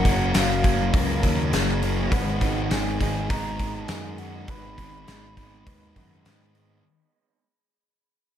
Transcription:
Already playing: F#2 C#3 A#4 F#5
0.04 F#1 C#3 F#3 A#3 C#4, kick, open hi-hat
0.08 F#3
0.34 F#1 F#2 C#3 F#3 A#3 F#4 F5, snare, open hi-hat
0.38 C#4
0.63 C#3 F#3 A#3 C#4, kick, open hi-hat
0.67 F#3
0.93 C#2 F#2 C#3 F#3 A#3 C#4 A#4, kick, open hi-hat
1.22 D#2 C#3 F#3 A#3 C#4, kick, open hi-hat
1.26 F#3
1.51 F#1 F#2 C#3 F#3 A#3 G#4, snare, open hi-hat
1.55 C#4
1.69 snare
1.82 C#3 F#3 A#3 C#4, open hi-hat
2.11 G#1 G#2 D#3 G#3 B3 D#4 B4 F#5, kick, open hi-hat
2.40 D#3 G#3 B3 D#4, kick, open hi-hat
2.70 G#1 G#2 D#3 G#3 B3 D#4 G#4 G#5, snare, open hi-hat
3.00 G#1 D#3 G#3 B3 D#4 G#5, kick, open hi-hat
3.29 G#1 G#2 D#3 G#3 B3 D#4 B4 A#5, kick, open hi-hat
3.59 D#3 G#3 B3 D#4, kick, open hi-hat
3.74 G#5
3.88 F#2 G#2 D#3 G#3 B3 D#4 G#4, snare, open hi-hat
4.18 D#3 G#3 B3 D#4 F#5, open hi-hat
4.48 G#1 G#2 D#3 G#3 B3 D#4 B4 B5, kick, open hi-hat
4.78 G#1 D#3 G#3 B3 D#4, kick, open hi-hat
5.07 G#1 G#2 D#3 G#3 B3 D#4 G#4, snare, open hi-hat
5.37 D#3 G#3 B3 D#4, kick, open hi-hat
5.66 D#2 G#2 D#3 G#3 B3 D#4 B4, kick, open hi-hat
5.96 F#2 D#3 G#3 B3 D#4, kick, open hi-hat
6.25 G#2 D#3 G#3 B3 D#4 G#4, snare, open hi-hat
6.41 snare
6.55 D#3 G#3 B3 D#4, open hi-hat

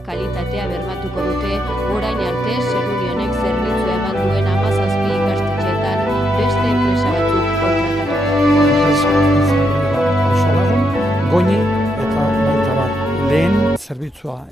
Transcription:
0.12 B1 F#2 D3 B3 F#4 B4 D5
0.38 B4 F#5
0.64 D3 F#4 G4 B4 D5
0.90 B4 F#5
1.16 B1 D3 D4 F#4 B4 D5 D6
1.41 B4 F#5
1.68 D3 B3 F#4 B4 D5 B5
1.92 C#4 B4 C#5 F#5 C#6
2.17 B1 D3 B3 F#4 B4 D5 B5
2.42 B4 F#5
2.66 D3 F#4 B4 D5
2.91 B4 F#5
3.15 B1 D3 A3 F#4 A4 B4 D5 A5
3.41 B4 F#5
3.64 D3 F#4 B4 D5
3.89 B4 F#5
4.12 G1 G2 E3 G3 B3 G4 B4 E5 G5
4.37 B4 G5
4.60 E3 G4 B4 E5
4.84 B4 G5
5.07 G1 E3 E4 G4 B4 E5
5.33 B4 G5
5.57 E3 A3 G4 A4 B4 E5 A5
5.82 B4 G5
6.05 G1 E3 B3 G4 B4 E5 B5
6.32 B4 G5
6.57 E3 G4 B4 E5
6.85 B4 G5
7.10 G1 E3 E4 G4 A4 B4 E5 E6
7.36 B4 G5
7.60 E3 G4 B4 E5
7.85 B4 G5
8.08 G1 G2 E3 B3 D4 B4 C#5 D5 E5 D6
8.34 B4 C#5
8.56 E3 B4 C#5 E5
8.80 B4 C#5
9.03 G1 E3 G4 B4 C#5 E5
9.27 B4 C#5
9.48 E3 C#4 E4 B4 C#5 E5 C#6
9.72 B4 C#5
9.94 G1 E3 B3 B4 C#5 E5 B5
10.20 B4 C#5
10.45 E3 B4 C#5 E5
10.69 C#4 B4 C#5 C#6
10.93 G1 E3 A3 E4 A4 B4 C#5 E5 A5
11.18 B3 B4 C#5 B5
11.44 E3 A3 A4 B4 C#5 E5 A5
11.71 B4 C#5
11.95 F#1 C#3 A3 F#4 A4 A#4 C#5 A5
11.99 C#4
12.26 A#4 C#5
12.52 C#3 A#4 C#5
12.79 A#4 C#5
13.05 F#1 F#2 C#3 A#3 A#4 C#5 A#5
13.60 C#3 C#5

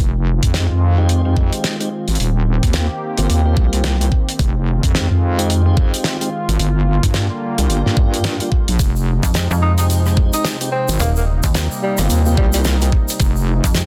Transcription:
0.00 F1 D#3 G#3 C4 F4
0.43 F2, kick, closed hi-hat
0.54 G#3 C4 D#4 G4, snare, closed hi-hat
0.70 F2
0.98 G#3 C4 D#4 G4
1.09 closed hi-hat
1.25 G#3 C4 D#4 G4
1.37 kick
1.53 closed hi-hat
1.64 snare, closed hi-hat
1.80 G#3 C4 D#4 G4, closed hi-hat
2.08 G#1, closed hi-hat
2.10 closed hi-hat
2.15 A#3, closed hi-hat
2.19 D#1 D#3 G4, closed hi-hat
2.63 D#2, kick, closed hi-hat
2.73 A#3 C4 F4 G4, snare, closed hi-hat
3.18 G1 A#3 C4 F4 G4, closed hi-hat
3.29 D#2, closed hi-hat
3.46 A#3 C4 F4 G4
3.57 C2, kick
3.73 closed hi-hat
3.84 snare, closed hi-hat
4.01 A#3 C4 F4 G4, closed hi-hat
4.12 kick
4.29 closed hi-hat
4.39 F1 G#3 F4, kick, closed hi-hat
4.83 F2, kick, closed hi-hat
4.95 G#3 C4 D#4 G4, snare, closed hi-hat
5.11 F2
5.38 G#3 C4 D#4 G4, closed hi-hat
5.50 closed hi-hat
5.66 G#3 C4 D#4 G4
5.77 kick
5.94 closed hi-hat
6.04 snare, closed hi-hat
6.21 G#3 C4 D#4 G4, closed hi-hat
6.48 G#1, closed hi-hat
6.59 G1 D3 G3 A#3, closed hi-hat
7.03 G2, kick, closed hi-hat
7.14 A#3 D4 F4 G4, snare, closed hi-hat
7.58 C2 A#3 D4 F4 G4, closed hi-hat
7.69 G1, closed hi-hat
7.86 G2 A#3 D4 F4 G4, snare
7.97 kick
8.14 closed hi-hat
8.24 snare, closed hi-hat
8.40 A#3 D4 F4 G4, closed hi-hat
8.52 kick
8.68 A#1, closed hi-hat
8.78 F1 C3 F3 G#3 D#4, kick, closed hi-hat, shaker
8.96 shaker
9.23 F2, kick, closed hi-hat, shaker
9.34 G#3 C4 D#4 G4, snare, closed hi-hat, shaker
9.51 F2, shaker
9.62 D#4
9.78 G#3 C4 D#4 G4, cross-stick, closed hi-hat, shaker
9.90 closed hi-hat, shaker
10.06 G#3 C4 D#4 G4, cross-stick, shaker
10.17 kick
10.33 D#4, closed hi-hat, shaker
10.45 snare, closed hi-hat, shaker
10.61 G#3 C4 D#4 G4, closed hi-hat, shaker
10.72 C4
10.88 G#1, closed hi-hat, shaker
10.99 D#1 G3 A#3, closed hi-hat, shaker
11.16 A#3, shaker
11.43 D#2, kick, closed hi-hat, shaker
11.54 A#3 C4 F4 G4, snare, closed hi-hat, shaker
11.71 shaker
11.83 G3
11.97 G1 A#3 C4 F4 G4, cross-stick, closed hi-hat, shaker
12.09 D#2, closed hi-hat, shaker
12.25 A#3 C4 F4 G4, shaker
12.37 C2 G3, kick
12.53 G3, closed hi-hat, shaker
12.64 snare, closed hi-hat, shaker
12.81 A#3 C4 F4 G4, closed hi-hat, shaker
12.92 kick
13.08 closed hi-hat, shaker
13.20 F1 F3 G#3, kick, closed hi-hat, shaker
13.36 shaker
13.64 F2, kick, closed hi-hat, shaker
13.74 G#3 C4 D#4 G4, snare, closed hi-hat, shaker

